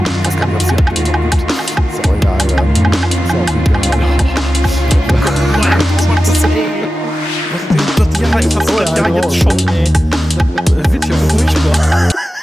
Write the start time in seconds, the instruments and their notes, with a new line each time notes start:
Already playing: detuned saw bass F#2, cello section D#3 F4 F#4, riser
0.06 snare
0.24 closed hi-hat, low woodblock
0.42 low woodblock
0.60 detuned saw bass F2, closed hi-hat
0.69 low woodblock
0.78 kick
0.87 low woodblock
0.96 detuned saw bass D#2, closed hi-hat
1.05 closed hi-hat
1.14 low woodblock
1.32 kick, closed hi-hat, low woodblock
1.50 snare
1.59 low woodblock
1.68 closed hi-hat
1.77 kick, low woodblock
2.04 detuned saw bass D#2, kick, closed hi-hat, low woodblock
2.22 detuned saw bass C#2, cello section C#4 F4, kick
2.40 closed hi-hat, low woodblock
2.49 closed hi-hat
2.58 low woodblock
2.75 detuned saw bass F2, closed hi-hat
2.85 low woodblock
2.93 snare
3.03 low woodblock
3.11 closed hi-hat
3.29 low woodblock
3.47 detuned saw bass D#2, closed hi-hat, low woodblock
3.66 kick
3.74 low woodblock
3.83 detuned saw bass C#2, closed hi-hat
3.92 closed hi-hat, low woodblock
4.19 kick, closed hi-hat, low woodblock
4.37 detuned saw bass C#2, snare, low woodblock
4.55 closed hi-hat
4.64 kick, low woodblock
4.91 kick, closed hi-hat
5.09 detuned saw bass C#2, cello section D#4, kick, low woodblock
5.27 closed hi-hat, low woodblock
5.36 closed hi-hat
5.54 low woodblock
5.63 detuned saw bass F2, closed hi-hat
5.72 low woodblock
5.80 snare
5.99 closed hi-hat, low woodblock
6.17 low woodblock
6.35 detuned saw bass D#2, closed hi-hat
6.44 low woodblock
6.53 noise sweep
7.70 high tom
7.79 snare
7.88 snare
7.97 detuned saw bass D#2, kick
8.15 closed hi-hat, low woodblock
8.24 snare
8.33 detuned saw bass D#2, low woodblock
8.42 open hi-hat
8.51 open hi-hat
8.60 low woodblock
8.69 snare
8.78 low woodblock
8.87 closed hi-hat
8.96 open hi-hat
9.05 detuned saw bass F2, low woodblock
9.23 closed hi-hat, low woodblock
9.41 detuned saw bass F#2, kick
9.50 open hi-hat, low woodblock
9.59 closed hi-hat
9.68 snare, low woodblock
9.76 detuned saw bass D#2
9.86 open hi-hat
9.95 kick, open hi-hat, low woodblock
10.13 snare, low woodblock
10.31 closed hi-hat
10.40 kick, low woodblock
10.48 detuned saw bass F2
10.58 low woodblock
10.67 kick, closed hi-hat
10.84 detuned saw bass D#2, kick, low woodblock
11.02 closed hi-hat, low woodblock
11.12 snare
11.20 detuned saw bass D#2
11.30 open hi-hat, low woodblock
11.38 open hi-hat
11.48 low woodblock
11.56 snare
11.74 closed hi-hat, low woodblock
11.83 open hi-hat
11.92 detuned saw bass F2, low woodblock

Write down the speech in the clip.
Ähm, weiß gar nicht, ob es die aktuell noch gibt. Ist ja auch egal. Ähm, ist ja auch egal. Oh Gott, mein, oh Mattes, ey. Was, das, ja, ich hasse ja das ja jetzt raus, schon, ne? ey. Wird ja furchtbar.